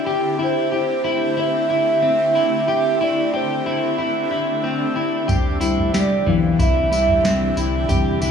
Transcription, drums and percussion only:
5.29 kick, floor tom, tambourine
5.61 tambourine
5.78 floor tom
5.94 snare, tambourine
6.27 floor tom
6.59 kick, floor tom, tambourine
6.93 tambourine
7.09 floor tom
7.25 snare, tambourine
7.57 tambourine
7.89 kick, floor tom, tambourine
8.22 tambourine

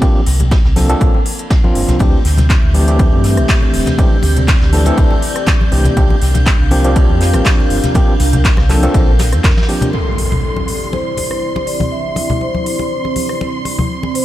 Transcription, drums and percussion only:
0.01 kick, closed hi-hat, ride, high conga
0.15 ride
0.26 snare, open hi-hat, ride
0.40 closed hi-hat, high conga, low conga
0.51 kick, snare, closed hi-hat, ride
0.65 snare
0.76 snare, open hi-hat, ride, high conga
0.89 closed hi-hat
1.00 kick, closed hi-hat, ride
1.14 high conga
1.25 open hi-hat, ride
1.39 closed hi-hat
1.50 kick, snare, closed hi-hat, ride
1.64 high conga
1.75 open hi-hat, ride
1.89 snare, closed hi-hat, low conga
1.99 kick, closed hi-hat, ride, muted conga, high conga
2.25 snare, open hi-hat, ride
2.38 snare, closed hi-hat, muted conga, high conga, low conga
2.50 kick, snare, clap, closed hi-hat, ride
2.63 ride, muted conga
2.74 open hi-hat, ride, high conga
2.88 closed hi-hat
2.99 kick, closed hi-hat, ride, muted conga
3.12 high conga
3.24 snare, open hi-hat, ride, muted conga
3.37 cross-stick, closed hi-hat
3.48 kick, snare, clap, closed hi-hat, ride
3.62 muted conga, high conga
3.74 open hi-hat, ride
3.86 snare, closed hi-hat, muted conga, low conga
3.98 kick, closed hi-hat, ride, high conga
4.12 ride
4.23 snare, open hi-hat, ride, muted conga
4.37 closed hi-hat, high conga, low conga
4.48 kick, snare, clap, closed hi-hat, ride, muted conga
4.61 snare
4.73 snare, open hi-hat, ride, high conga
4.86 closed hi-hat, muted conga
4.98 kick, closed hi-hat, ride
5.11 muted conga, high conga
5.22 open hi-hat, ride
5.36 cross-stick, closed hi-hat
5.47 kick, snare, clap, closed hi-hat, ride, muted conga
5.61 high conga
5.72 open hi-hat, ride, muted conga
5.85 snare, closed hi-hat, low conga
5.97 kick, closed hi-hat, ride, high conga
6.10 muted conga
6.21 snare, open hi-hat, ride
6.34 snare, closed hi-hat, muted conga, high conga, low conga
6.46 kick, snare, clap, closed hi-hat, ride
6.60 ride
6.71 open hi-hat, ride, muted conga, high conga
6.84 closed hi-hat
6.96 kick, closed hi-hat, ride, muted conga
7.09 high conga
7.21 snare, open hi-hat, ride
7.34 cross-stick, closed hi-hat, muted conga
7.45 kick, snare, clap, closed hi-hat, ride
7.59 muted conga, high conga
7.70 open hi-hat, ride
7.84 snare, closed hi-hat, low conga
7.94 kick, closed hi-hat, ride, muted conga, high conga
8.08 ride
8.20 snare, open hi-hat, ride, muted conga
8.33 closed hi-hat, high conga, low conga
8.45 kick, snare, clap, closed hi-hat, ride
8.57 cross-stick, snare, muted conga
8.69 snare, clap, open hi-hat, ride, high conga
8.83 closed hi-hat, muted conga
8.94 kick, closed hi-hat, ride
9.08 high conga
9.19 snare, open hi-hat, ride, muted conga
9.32 cross-stick, closed hi-hat, ride
9.44 kick, snare, clap, closed hi-hat, ride, muted conga
9.51 snare, ride
9.57 snare, ride, high conga
9.62 snare, ride
9.68 open hi-hat, ride
9.81 closed hi-hat, muted conga, low conga
9.93 muted conga
10.18 open hi-hat
10.32 muted conga, low conga
10.56 muted conga, high conga
10.68 open hi-hat
10.93 muted conga
11.17 open hi-hat, muted conga, high conga
11.31 cross-stick
11.56 muted conga
11.67 open hi-hat
11.80 muted conga, high conga, low conga
12.16 open hi-hat, muted conga
12.30 low conga
12.41 muted conga
12.55 high conga
12.66 open hi-hat
12.79 muted conga
13.05 muted conga
13.16 open hi-hat, high conga
13.29 cross-stick
13.41 muted conga
13.65 open hi-hat, muted conga
13.79 high conga, low conga
14.03 muted conga
14.15 open hi-hat

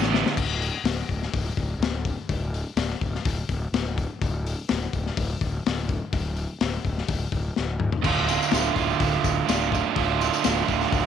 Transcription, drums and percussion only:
0.02 snare
0.14 snare
0.26 snare
0.37 kick, crash
0.62 open hi-hat
0.85 snare, open hi-hat
1.09 kick, open hi-hat
1.22 snare
1.34 kick, open hi-hat
1.57 kick, open hi-hat
1.82 snare, open hi-hat
2.05 kick, open hi-hat
2.29 kick, open hi-hat
2.54 open hi-hat
2.77 snare, open hi-hat
2.89 snare
3.01 kick, open hi-hat
3.15 snare
3.25 kick, open hi-hat
3.49 kick, open hi-hat
3.74 snare, open hi-hat
3.98 kick, open hi-hat
4.22 kick, open hi-hat
4.46 open hi-hat
4.69 snare, open hi-hat
4.93 kick, open hi-hat
5.06 snare
5.17 kick, open hi-hat
5.41 kick, open hi-hat
5.66 snare, open hi-hat
5.89 kick, open hi-hat
6.13 kick, open hi-hat
6.36 open hi-hat
6.61 snare, open hi-hat
6.85 kick, open hi-hat
6.98 snare
7.08 kick, open hi-hat
7.32 kick, open hi-hat
7.56 snare
7.80 mid tom
7.92 floor tom
8.04 kick, crash
8.28 open hi-hat, tambourine
8.42 tambourine
8.51 snare, open hi-hat, tambourine
8.66 tambourine
8.76 kick, open hi-hat, tambourine
8.90 tambourine
9.00 kick, open hi-hat, tambourine
9.24 kick, open hi-hat, tambourine
9.49 snare, open hi-hat, tambourine
9.72 kick, open hi-hat, tambourine
9.96 kick, open hi-hat
10.21 open hi-hat, tambourine
10.33 tambourine
10.44 snare, open hi-hat, tambourine
10.57 tambourine
10.69 kick, open hi-hat, tambourine
10.81 snare, tambourine
10.92 kick, open hi-hat, tambourine

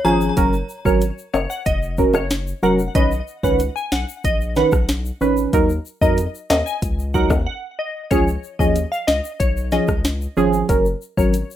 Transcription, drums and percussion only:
0.05 shaker
0.21 shaker
0.37 kick, closed hi-hat, shaker
0.53 shaker
0.69 shaker
0.85 kick, shaker
1.01 closed hi-hat, shaker
1.18 shaker
1.34 high timbale, shaker
1.50 shaker
1.66 kick, closed hi-hat, shaker
1.83 shaker
1.98 kick, shaker
2.14 cross-stick, high timbale, shaker
2.30 snare, closed hi-hat, shaker
2.47 shaker
2.63 shaker
2.79 shaker
2.95 kick, closed hi-hat, shaker
3.11 shaker
3.28 shaker
3.43 kick, shaker
3.59 closed hi-hat, shaker
3.77 shaker
3.92 snare, shaker
4.09 shaker
4.24 kick, closed hi-hat, shaker
4.41 shaker
4.56 snare, shaker
4.72 kick, cross-stick, shaker
4.89 snare, closed hi-hat, shaker
5.05 shaker
5.21 shaker
5.37 shaker
5.53 kick, closed hi-hat, shaker
5.69 shaker
5.85 shaker
6.01 kick, shaker
6.17 closed hi-hat, shaker
6.35 shaker
6.50 snare, high timbale, shaker
6.67 shaker
6.82 kick, closed hi-hat, shaker
6.99 shaker
7.14 kick, shaker
7.30 kick, cross-stick, high timbale, shaker
8.11 kick, closed hi-hat, shaker
8.28 shaker
8.44 shaker
8.59 kick, shaker
8.76 closed hi-hat, shaker
8.93 shaker
9.08 snare, shaker
9.25 shaker
9.40 kick, closed hi-hat, shaker
9.57 shaker
9.72 snare, shaker
9.88 kick, cross-stick, shaker
10.05 snare, closed hi-hat, shaker
10.21 shaker
10.37 shaker
10.53 shaker
10.69 kick, closed hi-hat, shaker
10.86 shaker
11.02 shaker
11.18 kick, shaker
11.34 closed hi-hat, shaker
11.51 shaker

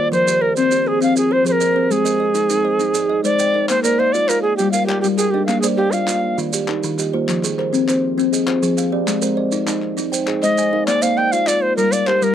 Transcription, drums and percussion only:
0.13 maracas
0.28 maracas
0.57 maracas
0.71 maracas
1.02 maracas
1.16 maracas
1.46 maracas
1.61 maracas
1.91 maracas
2.06 maracas
2.35 maracas
2.50 maracas
2.80 maracas
2.94 maracas
3.25 maracas
3.39 maracas
3.69 clap, maracas
3.84 clap, maracas
3.99 clap
4.14 maracas
4.29 clap, maracas
4.59 maracas
4.73 maracas
4.89 clap
5.04 maracas
5.18 clap, maracas
5.49 clap, maracas
5.63 clap, maracas
5.78 clap
5.93 maracas
6.07 clap, maracas
6.38 maracas
6.53 maracas
6.68 clap
6.83 maracas
6.99 clap, maracas
7.29 clap, maracas
7.43 clap, maracas
7.59 clap
7.74 maracas
7.88 clap, maracas
8.19 maracas
8.33 maracas
8.47 clap
8.63 maracas
8.78 clap, maracas
9.08 clap, maracas
9.22 maracas
9.52 maracas
9.67 clap, maracas
9.82 clap
9.98 maracas
10.13 maracas
10.27 clap
10.42 clap, maracas
10.58 maracas
10.88 clap, maracas
11.02 clap, maracas
11.18 clap
11.33 maracas
11.47 clap, maracas
11.78 maracas
11.92 maracas
12.07 clap
12.22 maracas

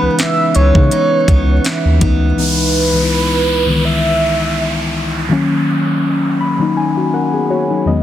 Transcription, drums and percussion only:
0.19 snare, closed hi-hat
0.55 closed hi-hat
0.75 kick
0.91 closed hi-hat
1.28 kick, closed hi-hat
1.65 snare, closed hi-hat
2.01 kick, closed hi-hat

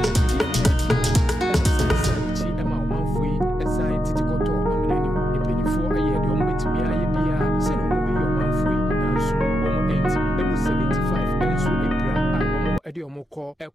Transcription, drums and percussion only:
0.04 cross-stick, shekere
0.15 kick, closed hi-hat, mid tom, shekere
0.29 closed hi-hat, shekere
0.40 cross-stick, djembe slap
0.54 closed hi-hat, high conga, shekere
0.65 kick, cross-stick, closed hi-hat, high conga, shekere
0.79 closed hi-hat, shekere
0.90 cross-stick, mid tom, high conga
1.03 closed hi-hat, djembe tone, shekere
1.15 kick, closed hi-hat, high conga, shekere
1.29 cross-stick, closed hi-hat, djembe slap, shekere
1.54 kick, cross-stick, closed hi-hat, low conga, shekere
1.65 kick, closed hi-hat, shekere
1.79 closed hi-hat, high tom, high conga, djembe tone, shekere
1.90 cross-stick, mid tom, djembe slap
2.04 closed hi-hat, mid tom, djembe tone, shekere

